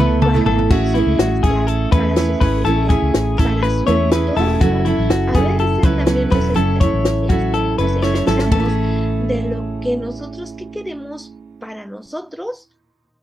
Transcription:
Already playing: fingered electric bass C#2, analog synth pad A4 E5 B5 E6, clean electric guitar B4
0.00 steel-string acoustic guitar A3 B3 E4 A4
0.22 clean electric guitar A4, mid tom
0.34 steel-string acoustic guitar A3 B3 E4 A4, floor tom
0.46 fingered electric bass G#1, clean electric guitar A4, floor tom
0.58 floor tom
0.70 fingered electric bass A1, steel-string acoustic guitar A3 C#4 E4 G#4, clean electric guitar F#4, kick, crash
0.94 steel-string acoustic guitar A3 C#4 E4 G#4, clean electric guitar E4, closed hi-hat
1.06 fingered electric bass C#2
1.19 fingered electric bass A1, clean electric guitar F#4, snare, closed hi-hat
1.43 fingered electric bass A1, steel-string acoustic guitar A3 C#4 E4 G#4, clean electric guitar G#4, kick, closed hi-hat
1.67 clean electric guitar A4, closed hi-hat
1.92 fingered electric bass E2, steel-string acoustic guitar A3 C#4 E4 G#4, clean electric guitar B4, kick, closed hi-hat
2.16 steel-string acoustic guitar A3 C#4 E4 G#4, snare, closed hi-hat
2.40 fingered electric bass G#1, steel-string acoustic guitar A3 C#4 E4 G#4, clean electric guitar B4, kick, open hi-hat
2.65 fingered electric bass A1, steel-string acoustic guitar A3 C#4 E4 G#4, clean electric guitar A4, closed hi-hat
2.89 steel-string acoustic guitar A3 C#4 E4 G#4, clean electric guitar G#4, kick, closed hi-hat
3.02 fingered electric bass C#2
3.14 fingered electric bass A1, snare, closed hi-hat
3.37 fingered electric bass A1, steel-string acoustic guitar A3 C#4 E4 G#4, clean electric guitar A4, kick, snare, closed hi-hat
3.63 clean electric guitar B4, closed hi-hat
3.87 fingered electric bass E2, steel-string acoustic guitar A3 C#4 E4 G#4, clean electric guitar C#5, closed hi-hat
4.11 steel-string acoustic guitar A3 C#4 E4 G#4, clean electric guitar B4, snare, closed hi-hat
4.36 fingered electric bass E1, steel-string acoustic guitar A3 C#4 E4 G#4, clean electric guitar A4, open hi-hat
4.61 fingered electric bass F#1, steel-string acoustic guitar F#3 C#4 E4 A4, clean electric guitar F#4, kick, closed hi-hat
4.85 steel-string acoustic guitar F#3 C#4 E4 A4, clean electric guitar E4, closed hi-hat
4.98 fingered electric bass A1
5.10 fingered electric bass F#1, clean electric guitar F#4, snare, closed hi-hat
5.34 fingered electric bass F#1, steel-string acoustic guitar F#3 C#4 E4 A4, clean electric guitar G#4, kick, closed hi-hat
5.59 clean electric guitar A4, closed hi-hat
5.83 fingered electric bass C#2, steel-string acoustic guitar F#3 C#4 E4 A4, clean electric guitar B4, kick, closed hi-hat
6.06 steel-string acoustic guitar F#3 C#4 E4 A4, snare, closed hi-hat
6.30 fingered electric bass E1, steel-string acoustic guitar F#3 C#4 E4 A4, clean electric guitar B4, kick, open hi-hat
6.54 fingered electric bass F#1, steel-string acoustic guitar F#3 C#4 E4 A4, clean electric guitar A4, closed hi-hat
6.80 steel-string acoustic guitar F#3 C#4 E4 A4, clean electric guitar C#5, kick, closed hi-hat
6.93 fingered electric bass A1
7.05 snare, closed hi-hat
7.29 steel-string acoustic guitar F#3 C#4 E4 A4, clean electric guitar F#4, kick, closed hi-hat
7.54 clean electric guitar A4, closed hi-hat
7.78 fingered electric bass F#1, steel-string acoustic guitar F#3 C#4 E4 A4, clean electric guitar B4, closed hi-hat
8.02 steel-string acoustic guitar F#3 C#4 E4 A4, clean electric guitar C#5, snare
8.14 snare
8.26 fingered electric bass G#1, steel-string acoustic guitar F#3 C#4 E4 A4, clean electric guitar A4, snare
8.39 snare
8.46 steel-string acoustic guitar A3
8.52 fingered electric bass A1, steel-string acoustic guitar C#4, clean electric guitar A4, kick, floor tom, ride bell
8.60 steel-string acoustic guitar E4
8.65 steel-string acoustic guitar G#4

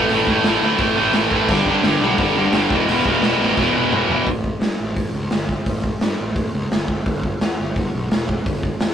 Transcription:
Already playing: distorted electric guitar E3 A3
0.09 picked electric bass A1, distorted electric guitar A2 E3 A3, open hi-hat
0.27 picked electric bass A1, distorted electric guitar A2 E3 A3, kick
0.43 picked electric bass A1, distorted electric guitar A2 E3, snare, open hi-hat
0.47 distorted electric guitar A3
0.62 picked electric bass D2, distorted electric guitar A2 E3 A3
0.78 picked electric bass A1, distorted electric guitar A2 E3 A3, kick, open hi-hat
0.96 picked electric bass A1, distorted electric guitar A2 E3 A3
1.13 picked electric bass A1, distorted electric guitar A2 E3 A3, snare, open hi-hat
1.31 picked electric bass A1, distorted electric guitar A2 E3 A3, kick
1.48 picked electric bass G1, distorted electric guitar G2 D3 G3, kick, crash
1.66 picked electric bass G1, distorted electric guitar G2 D3 G3, kick
1.83 picked electric bass G1, distorted electric guitar G2 D3 G3, snare, open hi-hat
2.01 picked electric bass B1, distorted electric guitar G2 D3 G3
2.18 picked electric bass G1, distorted electric guitar G2 D3 G3, kick, open hi-hat
2.35 picked electric bass G1, distorted electric guitar G2 D3 G3
2.53 picked electric bass G1, distorted electric guitar G2 D3 G3, snare, open hi-hat
2.70 picked electric bass E1, distorted electric guitar E2 B2 E3, kick
2.88 picked electric bass E1, distorted electric guitar E2 B2 E3, open hi-hat
3.05 picked electric bass E1, distorted electric guitar E2 B2 E3, kick
3.22 picked electric bass E1, distorted electric guitar E2 B2 E3, snare, open hi-hat
3.40 picked electric bass A1, distorted electric guitar E2 B2 E3
3.57 picked electric bass E1, distorted electric guitar E2 B2 E3, kick, snare
3.75 picked electric bass E1, distorted electric guitar E2 B2 E3, high tom
3.91 picked electric bass E1, distorted electric guitar E2 B2 E3, mid tom
4.08 picked electric bass E1, distorted electric guitar E2 B2 E3, floor tom
4.27 picked electric bass A1, kick, open hi-hat
4.44 kick
4.60 picked electric bass G2, snare, open hi-hat
4.80 picked electric bass A1
4.96 picked electric bass A1, kick, open hi-hat
5.14 picked electric bass C#2
5.30 picked electric bass G1, snare, open hi-hat
5.49 kick
5.66 picked electric bass A1, kick, open hi-hat
5.84 kick
6.01 picked electric bass G2, snare, open hi-hat
6.21 picked electric bass A1
6.36 picked electric bass A1, kick, open hi-hat
6.54 picked electric bass C#2
6.71 picked electric bass G1, snare, open hi-hat
6.88 kick
7.06 picked electric bass G1, kick, open hi-hat
7.23 kick
7.41 picked electric bass E2, snare, open hi-hat
7.60 picked electric bass G1
7.76 picked electric bass G1, kick, open hi-hat
7.95 picked electric bass B1
8.11 picked electric bass E1, snare, open hi-hat
8.29 kick
8.46 picked electric bass G1, kick, open hi-hat
8.63 kick
8.80 picked electric bass E2, snare, open hi-hat

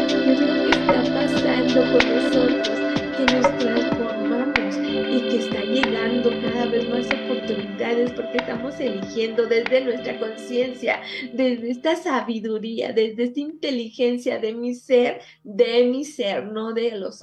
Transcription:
Already playing: tonewheel organ C4 E4 D5, ambient pad D4 G4 C5 E5
0.09 cabasa
0.72 sub bass A1, finger snap, cabasa
0.89 kick, low woodblock
1.04 cabasa
1.36 kick, cabasa
1.68 cabasa
2.00 finger snap, cabasa
2.32 sub bass A1, tonewheel organ C4 E4 D5, cabasa
2.64 cabasa
2.96 sub bass E1, kick, cabasa
3.28 sub bass G1, finger snap, cabasa
3.44 kick, low woodblock
3.60 sub bass E1, cabasa
3.76 tonewheel organ C4 E4 D5
3.92 kick
3.97 ambient pad G4
4.56 finger snap
4.88 sub bass A1, tonewheel organ A3 G4 C5
5.12 ambient pad E5
5.51 kick
5.83 sub bass A1, finger snap
6.47 kick
7.11 finger snap
7.43 sub bass A1, tonewheel organ A3 G4 C5
7.59 kick
8.07 sub bass E1, kick
8.39 sub bass A1, finger snap
8.55 kick
8.87 sub bass E1, tonewheel organ A3 G4 C5
9.02 kick
9.66 finger snap
9.98 sub bass A1, tonewheel organ A3 G4 C5
10.62 kick
10.94 sub bass A1, finger snap
11.58 kick
12.22 finger snap
12.53 sub bass A1, tonewheel organ A3 G4 C5
12.70 kick
13.17 sub bass E1, kick
13.49 sub bass C2, finger snap
13.66 sub bass E1, kick
13.81 sub bass A1

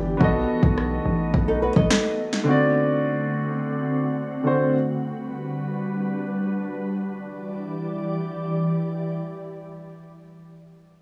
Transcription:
Already playing: 808-style bass G1, grand piano E3 E4 G4 D5, ambient pad E3 B3 D4 G4
0.17 808-style bass B1, ambient pad A3 D#4, grand piano B3 F#4, kick
0.22 grand piano A4 D#5
0.63 808-style bass B1, kick
0.78 cross-stick
1.05 808-style bass A1
1.34 808-style bass B1, kick
1.48 nylon-string guitar D#4 A4
1.62 nylon-string guitar F#4 B4
1.76 808-style bass B1, nylon-string guitar A4 D#5, kick
1.91 cross-stick, snare
2.33 snare
2.44 grand piano D3 C4, ambient pad D3 C4 F#4
2.48 grand piano F#4 D5
4.43 grand piano D3 C4 F#4 C5
4.73 ambient pad G3 D4 B4
7.00 ambient pad E3 E4 G4 D5

